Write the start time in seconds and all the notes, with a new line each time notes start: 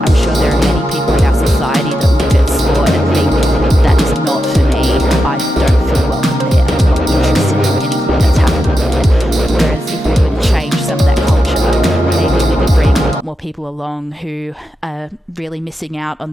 Already playing: A#3 C#4 F4 G#4 A#4
0.06 A#1 C#3 G#3 F4, kick, closed hi-hat, crash, tambourine
0.23 closed hi-hat
0.35 tambourine
0.51 A#1, closed hi-hat, tambourine
0.62 snare, closed hi-hat, tambourine
0.91 tambourine
1.07 A#1, tambourine
1.19 kick, closed hi-hat, tambourine
1.46 kick, tambourine
1.63 tambourine
1.74 snare, closed hi-hat, tambourine
1.91 C#5, closed hi-hat
2.01 C#4 F4 G#4 A#4 C#5, kick, tambourine
2.19 C#2, snare, closed hi-hat, tambourine
2.30 D#4, kick, closed hi-hat, tambourine
2.48 closed hi-hat
2.59 A#1, tambourine
2.74 D#5, closed hi-hat, tambourine
2.87 F2 D#5, snare, closed hi-hat, tambourine
3.15 snare, tambourine
3.31 A#1, tambourine
3.43 closed hi-hat, tambourine
3.60 A#1
3.70 A#1, kick, tambourine
3.87 kick, tambourine
3.99 snare, closed hi-hat, tambourine
4.16 closed hi-hat
4.27 C4 D#4 G4 A#4 C#5, tambourine
4.43 C#5, closed hi-hat, tambourine
4.55 C2 C3 G3 A#3 D#4, kick, closed hi-hat, tambourine
4.72 closed hi-hat
4.83 tambourine
5.00 C2, closed hi-hat, tambourine
5.11 snare, closed hi-hat, tambourine
5.39 snare, tambourine
5.56 C2, tambourine
5.67 kick, closed hi-hat, tambourine
5.95 kick, tambourine
6.12 tambourine
6.23 snare, closed hi-hat, tambourine
6.40 C5, closed hi-hat
6.51 C4 D#4 G4 A#4 C5, kick, tambourine
6.68 D#2, snare, closed hi-hat, tambourine
6.79 kick, closed hi-hat, tambourine
6.96 closed hi-hat
7.07 C2, tambourine
7.23 D#5, closed hi-hat, tambourine
7.35 G2 D#5, snare, closed hi-hat, tambourine
7.64 tambourine
7.80 closed hi-hat, tambourine
7.92 closed hi-hat, tambourine
8.09 C2
8.20 D#2, kick, tambourine
8.36 C4 D#4 G4 A#4, kick, closed hi-hat, tambourine
8.48 snare, closed hi-hat, tambourine
8.64 C2 C4 D#4 G4 C5, kick, closed hi-hat
8.76 C2, tambourine
8.92 closed hi-hat, tambourine
9.03 A#1 C#3 G#3 F4, kick, closed hi-hat, tambourine
9.21 closed hi-hat
9.32 tambourine
9.48 A#1, closed hi-hat, tambourine
9.60 snare, closed hi-hat, tambourine
9.87 snare, tambourine
10.04 A#1, tambourine
10.16 kick, closed hi-hat, tambourine
10.43 kick, tambourine
10.60 tambourine
10.71 snare, closed hi-hat, tambourine
10.88 C#5, closed hi-hat
10.99 C#4 F4 G#4 A#4 C#5, kick, tambourine
11.16 C#2, snare, closed hi-hat, tambourine
11.27 kick, closed hi-hat, tambourine
11.45 closed hi-hat
11.56 A#1, tambourine
11.73 D#5, closed hi-hat, tambourine
11.84 F2 D#5, snare, closed hi-hat, tambourine
12.12 tambourine
12.28 A#1, tambourine
12.39 closed hi-hat, tambourine
12.57 A#1
12.67 A#1, kick, tambourine
12.83 kick, tambourine
12.96 snare, closed hi-hat, tambourine
13.13 closed hi-hat